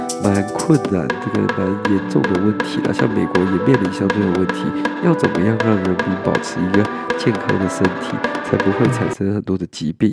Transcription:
Already playing: analog synth pad E4 B4 F#5 G5
0.09 cabasa
0.24 handpan D5, cabasa
0.35 cabasa
0.48 handpan G4, cabasa
0.59 cabasa
0.74 handpan G4, cabasa
0.84 808-style bass B1, analog synth pad B3 F#4 C#5 D5, handpan B3, kick, riser
1.10 handpan F#4, cross-stick
1.24 808-style bass B1
1.35 handpan A4, kick
1.49 cross-stick
1.60 808-style bass B1, handpan B4
1.85 handpan D4, kick, cross-stick
1.99 808-style bass B1, handpan F#3
2.24 handpan A4, cross-stick
2.35 808-style bass B1, kick
2.49 handpan D4
2.60 cross-stick
2.74 handpan D4
2.85 808-style bass B1, handpan B3, kick
2.99 cross-stick
3.10 handpan F#4
3.24 808-style bass B1
3.35 handpan A4, kick, cross-stick
3.60 808-style bass B1, handpan B4
3.74 cross-stick
3.85 handpan D4, kick
3.99 808-style bass B1, handpan F#3
4.10 cross-stick
4.24 handpan A4
4.35 808-style bass B1, kick
4.49 handpan D4, cross-stick
4.74 handpan D4
4.84 808-style bass E2, analog synth pad E4 G4 D5, kick, cross-stick
5.10 handpan B4
5.24 808-style bass E2, cross-stick
5.35 handpan D5, kick
5.60 808-style bass E2, handpan E5, cross-stick
5.85 handpan G4, kick
5.99 808-style bass E2, handpan B3, cross-stick
6.24 handpan D5
6.35 808-style bass E2, kick, cross-stick
6.49 handpan G4
6.74 handpan G4, cross-stick
6.85 808-style bass E2, handpan E4, kick
7.10 handpan B4, cross-stick
7.24 808-style bass E2
7.35 handpan D5, kick
7.49 cross-stick
7.60 808-style bass E2, handpan E5
7.85 handpan G4, kick, cross-stick
7.99 808-style bass E2, handpan B3
8.10 kick
8.24 handpan D5, cross-stick
8.35 808-style bass E2, kick
8.49 handpan G4
8.60 cross-stick
8.74 handpan G4
8.85 handpan B3, analog synth pad B3 F#4 C#5 D5, kick, mid tom
9.10 handpan F#4

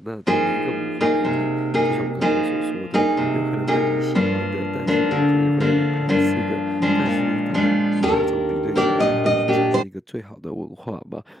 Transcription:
0.27 nylon-string guitar F3 A#3 D#4 G#4
1.01 nylon-string guitar A#3 D#4 G#4
1.25 nylon-string guitar C3
1.74 nylon-string guitar A#3 D#4 G#4
2.21 nylon-string guitar F3 A#3 D#4 G#4
2.94 nylon-string guitar A#3 D#4 G#4
3.17 nylon-string guitar C3
3.67 nylon-string guitar A#3 D#4 G#4
4.15 nylon-string guitar G2 F3 A#3 D4
4.87 nylon-string guitar F3 A#3 D4
5.11 nylon-string guitar D3
5.60 nylon-string guitar F3 A#3 D4
6.09 nylon-string guitar G2 F3 A#3 D4
6.82 nylon-string guitar F3 G#3 D4
7.06 nylon-string guitar A#2
7.54 nylon-string guitar F3 G#3 D4
8.03 upright bass D#2, nylon-string guitar D#3 A#3 D4 G4 A#4
8.75 upright bass A#1, nylon-string guitar A#3 D4 G4 D5
9.00 upright bass A#1, nylon-string guitar A#2 D#5
9.24 upright bass A#1, nylon-string guitar D#5
9.48 nylon-string guitar A#3 D4 G4
9.74 nylon-string guitar C5

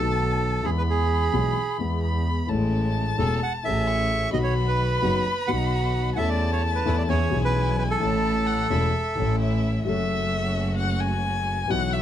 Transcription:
Already playing: double bass B1, grand piano B1 B2 D#3 A3 B3, bandoneon A4, violin A5
0.00 grand piano F#4
0.63 double bass E2, grand piano E2 E3 G#3 B3 G#4, bandoneon G#4, violin B5
0.78 bandoneon B4
0.90 bandoneon G#4
1.33 grand piano B1 B2 E3 G#3 B3 G#4, double bass B1
1.78 grand piano E2 E3 G#3 B3 G#4, double bass E2
2.03 violin B5
2.47 grand piano A1 A2 E3 A3 C#4, double bass A1, string section G#3 A3 C#4, violin A5
2.51 grand piano G#3
3.18 grand piano E1 E2 E3 A3 C#4 G#4, double bass E1, string section A3 C#4 G#4, bandoneon A4
3.43 bandoneon F#5
3.63 grand piano A1 A2 E3 A3 C#4 G#4, double bass A1, string section A3 C#4 G#4, bandoneon E5
3.87 violin C#6
4.31 grand piano B1 B2 D#3 F#3 B3 F#4, double bass B1, string section B3 D#4 F#4, bandoneon D#5, violin B5
4.43 bandoneon C#5
4.68 bandoneon B4
5.02 grand piano F#1 F#2 D#3 F#3 B3 F#4, double bass F#1, string section B3 D#4 F#4
5.46 grand piano B1 B2 D#3 F#3 B3 F#4, double bass B1, string section B3 D#4 F#4, bandoneon F#5
6.16 grand piano E2 E3 A3 C#4 A4, double bass E2, string section A3 C#4 E4, bandoneon E5 F#5, violin A5
6.29 bandoneon D5
6.53 bandoneon C#5
6.75 bandoneon B4
6.85 grand piano E2 E3 A3 C#4 A4, double bass E2, string section A3 C#4 E4
6.98 bandoneon D5
7.09 grand piano E2 E3 B3 C#4 G#4, double bass E2, string section G#3 C#4 E4, bandoneon C#5, violin G#5
7.29 grand piano B1 B2 E3 B3 C#4, double bass B1, string section G#3 C#4 E4
7.34 grand piano G#4
7.45 bandoneon B4
7.78 bandoneon B4
7.91 bandoneon A4
7.99 grand piano A1 A2 E3 A3 C#4, double bass A1, string section A3 C#4 E4, violin A5
8.03 grand piano A4
8.46 violin F#5
8.70 grand piano E1 E2 E3 A3 C#4 A4, double bass E1, string section A3 C#4 E4, violin E5
9.15 grand piano A1 A2 E3 A3 C#4 A4, double bass A1, string section A3 C#4 E4
9.40 violin E5
9.85 double bass F#1, grand piano F#2 F#3 A3 C#4 A4, string section A3 C#4 F#4, violin E5
10.78 violin F#5
11.01 violin G#5
11.68 grand piano B1 B2 E3 F#3 B3 F#4, double bass B1, string section B3 E4 F#4, violin F#5
11.93 violin E5

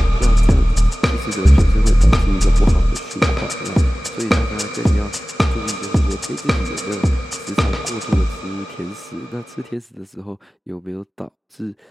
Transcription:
Already playing: sub bass D#1
0.22 sub bass D#1, shaker
0.37 shaker
0.49 kick, shaker
0.76 sub bass D#1, shaker
0.92 shaker
1.03 kick, cross-stick, shaker
1.32 shaker
1.45 sub bass C#2, shaker
1.58 sub bass D#1, kick, shaker
1.86 shaker
2.00 sub bass A#1, shaker
2.12 sub bass D#1, kick, cross-stick, shaker
2.40 sub bass D#1, shaker
2.56 shaker
2.67 kick, shaker
2.96 shaker
3.10 shaker
3.22 kick, cross-stick, shaker
3.37 cross-stick
3.51 shaker
3.65 shaker
3.76 kick, shaker
4.05 shaker
4.20 shaker
4.31 kick, cross-stick, shaker
4.59 shaker
4.74 shaker
4.85 kick, shaker
5.13 shaker
5.28 shaker
5.40 kick, cross-stick, shaker
5.68 shaker
5.83 shaker
5.94 kick, shaker
6.11 shaker
6.23 shaker
6.37 shaker
6.49 kick, cross-stick, shaker
6.65 shaker
6.77 shaker
6.92 shaker
7.04 kick, shaker
7.32 shaker
7.47 shaker
7.58 kick, cross-stick, shaker
7.73 cross-stick
7.87 shaker
8.01 shaker
8.13 kick

